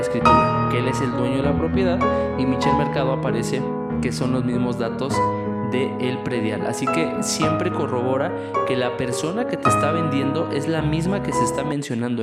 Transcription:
grand piano
Already playing: D2 D3 B3 D4 G#4 D5 F5 D6 F6
0.00 B4
0.21 D#2
0.25 D#1 D#5 A#5 D#6
0.54 A#2
0.84 A#3
1.13 C#4
1.43 E2
1.73 B2
2.01 G#3 C#5 C#6
2.33 B3
2.62 D#2 B4 G#5 B5
2.95 D#3
3.27 G#3
3.58 B3
3.90 D#2
4.21 A#2
4.53 G3
4.86 A#3
5.10 G#2 B5
5.15 B4
5.45 G#3
5.74 B3
6.04 G#4
6.31 B3
6.60 G#4
6.87 B3 E5 E6
7.16 G#3
7.42 G#2 D#5 D#6
7.72 A#3
8.01 C#4
8.29 A#4
8.54 G4 C#5 C#6
8.85 A#4
9.12 G4
9.39 C#4
9.65 G#2 D#5 D#6
9.95 B3
10.22 D#4
10.50 B4
10.78 C#2
11.05 B3
11.32 E4 B4 B5
11.63 B3

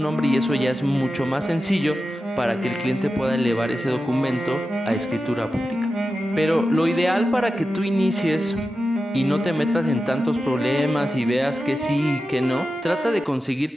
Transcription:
cello
0.09 D#3 A#3
0.52 G#3
0.74 G3
0.95 F3
1.39 G#3
1.60 G3
1.81 F3
2.22 G#3
2.42 G3
2.62 F3
2.84 G3
3.04 G#3
3.26 A#3
3.47 F3
3.88 D3
4.09 D#3
4.28 F3
4.69 G#3
4.92 C4
5.11 D4
5.52 C4
5.73 A#3
5.93 G#3
6.13 G3
6.33 G#3
6.54 A#3
6.74 C4
7.14 A#3
7.34 G#3
7.53 G3
7.93 A#3
8.14 G#3
8.33 G3
8.56 G#3
8.74 A#3
8.96 G#3
9.16 G3
9.37 G#3
9.57 A#3
9.79 A#3
9.96 G#3
10.17 A#3
10.36 C4
10.57 D4
10.78 C4
10.99 G#3
11.19 A#3
11.41 C4
11.60 D4
11.80 D#4
12.00 F4
12.21 G4
12.43 F4
12.85 D#4
13.05 D4

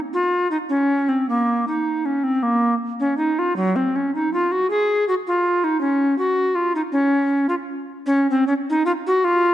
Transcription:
recorder
0.14 F4
0.51 D#4
0.69 C#4
1.09 C4
1.29 A#3
1.68 D#4
2.06 C#4
2.24 C4
2.43 A#3
3.00 C#4
3.17 D#4
3.39 F4
3.56 F#3
3.76 C4
3.96 C#4
4.15 D#4
4.34 F4
4.52 F#4
4.70 G#4
5.08 F#4
5.27 F4
5.64 D#4
5.81 C#4
6.18 F#4
6.55 F4
6.75 D#4
6.92 C#4
7.49 F4
8.06 C#4
8.30 C4
8.47 C#4
8.70 D#4
8.86 F4
9.07 F#4
9.24 F4

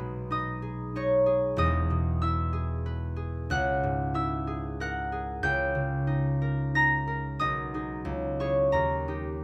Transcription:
harp
Already playing: B1 B2 D#4 B4 D#5 B5 D#6
0.00 G#3
0.31 D#4 D#5 D#6
0.62 G#4
0.96 D#4 C#5 C#6
1.26 G#4
1.57 E1 E2 D#5 D#6
1.90 B2
2.22 E4 E5 E6
2.53 G#4
2.86 B4
3.16 G#4
3.50 C#2 F#5 F#6
3.83 G#2
4.14 E4 E5 E6
4.47 G#4
4.80 A#4 F#5 F#6
5.12 G#4
5.43 C#2 G5 G6
5.75 C#3
6.07 D#4
6.42 A#4
6.75 D#4 A#5 A#6
7.07 A#4
7.39 B1 D#5 D#6
7.74 D#4 G#4
8.05 C#2
8.40 E4 G#4 C#5 C#6
8.72 D#2 A#4 A#5
9.08 D#4 G4

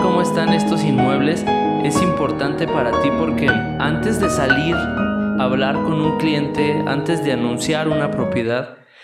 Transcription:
upright piano
Already playing: G#1 G#2 D#3 G#3 D#4 G#4 G#5
0.00 B3 B4 B5
0.16 D#3
0.33 G#3
0.47 G#1 G#2 G#4 G#5
0.65 D#3
0.84 G#3
0.98 D#4 F#4 F#5
1.15 B3
1.33 D#4
1.47 B3 G#4 G#5
1.64 D#3
1.79 G#3
1.95 D#1 D#2 C#5 C#6
2.13 A#2
2.28 D#3
2.44 F#4
2.61 D#4
2.68 A#4 A#5
2.77 F#4
2.93 D#4 C#5 C#6
3.12 A#3
3.30 A#2
3.48 D#1 D#2 F#5 F#6
3.66 D#3
3.84 A#2
4.01 F#4
4.17 D#4
4.23 D#5 D#6
4.33 F#4
4.50 D#4 F#5 F#6
4.69 A#3 F6
4.74 F5
4.83 A#2
4.97 G#1 G#2 D#5 D#6
5.15 G#3
5.35 D#3
5.51 D#4
5.69 B3
5.75 B4 B5
5.86 D#4
6.03 B3 A#4 A#5
6.22 D#3
6.41 G#3
6.56 G#1 G#2 A#4 A#5
6.75 D#3
6.93 G#3
7.09 D#4 G#4 G#5
7.30 B3
7.47 D#4
7.66 B3
7.85 D#3
7.91 D#5
8.03 G#3
8.19 F#2 C#5

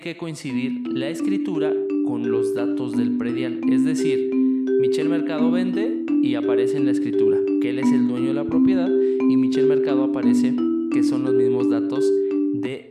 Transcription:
marimba
0.50 B3
0.85 E4
1.20 D4
1.55 G4
1.90 D4
2.24 G4
2.59 D4
2.94 B3
3.29 E4
3.63 C4
3.98 G4
4.32 C4
4.67 G4
5.02 D4
5.38 B3
5.73 E4
6.08 D4
6.43 G4
6.78 D4
7.13 G4
7.48 D4
7.83 B3
8.17 E4
8.52 C4
8.86 G4
9.20 C4
9.55 G4
9.89 D4
10.23 B3
10.58 E4
10.92 D4
11.27 G4
11.60 D4
11.96 G4
12.31 D4

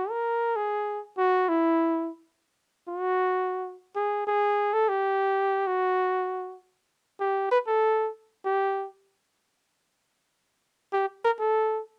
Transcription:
flugelhorn
Already playing: F#4
0.10 A#4
0.56 G#4
1.17 F#4
1.49 E4
2.88 F#4
3.96 G#4
4.27 G#4
4.73 A4
4.89 G4
5.67 F#4
7.20 G4
7.51 B4
7.67 A4
8.45 G4
10.93 G4
11.24 A#4
11.40 A4

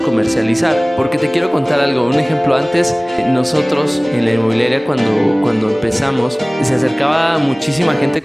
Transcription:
twelve-string acoustic guitar
0.00 C4 E4 G4
0.23 G3 C4 E4 G4
0.70 F3 C4 F4 A4
1.17 F3 C4 F4 A4
1.65 F3 C4 F4 A4
2.12 F3 C4 F4 A4
2.60 F3 C4 F4 A4
3.08 F3 C4 F4 A4
3.55 D3 F#3 C4 D4 A4
4.03 F#3 C4 D4 A4
4.27 C4 D4 A4
4.50 F#3 C4 D4 A4
4.97 G2 D3 G3 B3 D4 A4
5.44 G3 B3 D4 A4
5.68 G3 B3 D4 A4
5.92 G3 B3 D4 A4
6.16 G3 B3 D4 A4
6.39 D#3 G3 A#3 D#4 G4
6.87 G3 A#3 D#4 G4
7.12 A#3 D#4 G4
7.35 G3 A#3 D#4 G4
7.59 A#3 D#4 G4
7.81 G2 D3 A3 B3 D4 G4

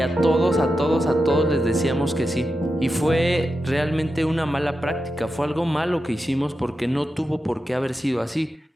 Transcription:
grand piano
Already playing: F2 C5
0.17 E3 A#3 C4 A#4
0.51 A4
0.91 E3 A#3 C4
1.09 A#4
1.29 F2 C5
1.74 E3 A#3 C4
2.61 E3 A#3 C4
3.05 F2 C3 F5
4.83 A4 C5
4.87 F5

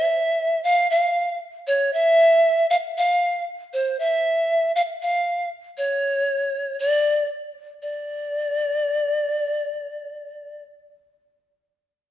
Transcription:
pan flute
Already playing: E5
0.64 F5
0.90 F5
1.67 C#5
1.93 E5
2.70 F5
2.98 F5
3.73 C5
4.00 E5
4.76 F5
5.02 F5
5.78 C#5
6.79 D5
7.82 D5

